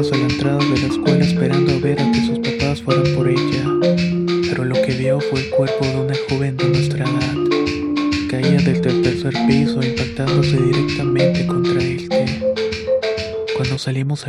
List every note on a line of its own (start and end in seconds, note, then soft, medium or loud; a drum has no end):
0.00 0.44 A4 medium
0.13 0.58 D4 medium
0.13 shekere medium
0.29 shekere medium
0.44 0.89 E4 medium
0.59 0.90 D4 medium
0.59 shekere medium
0.76 shekere medium
0.90 1.21 E4 medium
1.05 1.36 F3 medium
1.05 1.35 A4 medium
1.05 shekere medium
1.22 shekere medium
1.37 1.82 A4 medium
1.51 1.82 F4 medium
1.51 shekere soft
1.68 shekere medium
1.83 2.13 A4 medium
1.98 2.28 A#3 medium
1.98 shekere medium
2.14 shekere medium
2.29 2.42 A#4 medium
2.43 2.74 A#4 medium
2.43 shekere medium
2.59 shekere medium
2.89 3.20 D3 medium
2.89 3.19 F4 medium
2.89 shekere medium
3.05 shekere medium
3.21 3.65 F4 medium
3.36 3.66 D4 medium
3.36 shekere medium
3.52 shekere medium
3.66 3.97 F4 medium
3.82 4.12 F3 medium
3.82 4.28 C5 medium
3.82 shekere medium
3.98 shekere medium
4.12 4.27 F4 medium
4.28 4.59 F4 medium
4.28 shekere medium
4.43 shekere medium
4.73 5.04 A3 medium
4.73 5.03 C5 medium
4.73 shekere medium
4.90 shekere medium
5.04 5.50 C5 medium
5.19 5.51 A4 medium
5.19 shekere soft
5.35 shekere medium
5.52 5.97 C5 medium
5.67 5.96 A4 medium
5.67 6.13 E5 medium
5.67 shekere soft
5.83 shekere medium
5.97 6.12 A4 medium
6.13 6.43 A4 medium
6.13 shekere soft
6.28 shekere medium
6.59 6.89 D3 medium
6.59 7.05 F4 medium
6.59 shekere soft
6.74 shekere medium
7.05 7.36 D4 medium
7.05 shekere soft
7.21 shekere medium
7.36 7.82 F4 medium
7.51 7.81 D4 medium
7.51 7.97 A4 medium
7.51 shekere medium
7.66 shekere medium
7.83 7.96 D4 medium
7.97 8.28 D4 medium
7.97 shekere medium
8.12 shekere medium
8.43 8.73 F3 medium
8.43 8.72 A4 medium
8.43 shekere medium
8.58 shekere medium
8.73 9.19 A4 medium
8.89 9.19 F4 medium
8.89 shekere medium
9.04 shekere medium
9.34 9.66 A#3 medium
9.34 9.81 F5 medium
9.34 shekere medium
9.51 shekere medium
9.66 9.80 A#4 medium
9.81 10.11 A#4 medium
9.81 shekere medium
9.97 shekere medium
10.27 10.58 D3 medium
10.27 10.56 F4 medium
10.27 shekere medium
10.43 shekere medium
10.58 11.02 F4 medium
10.73 11.03 D4 medium
10.73 shekere medium
10.88 shekere medium
11.03 11.34 F4 medium
11.19 11.49 F3 medium
11.19 11.65 C5 medium
11.19 shekere medium
11.34 shekere medium
11.49 11.63 F4 medium
11.64 11.95 F4 medium
11.64 shekere medium
11.80 shekere medium
12.11 12.41 A3 medium
12.11 12.40 C5 medium
12.11 shekere medium
12.27 shekere medium
12.41 12.86 C5 medium
12.56 12.87 A4 medium
12.56 shekere medium
12.72 shekere medium
12.87 13.33 C5 medium
13.03 13.32 A4 medium
13.03 13.48 E5 medium
13.03 shekere medium
13.18 shekere medium
13.33 13.48 A4 medium
13.48 13.77 A4 medium
13.48 shekere medium
13.64 shekere medium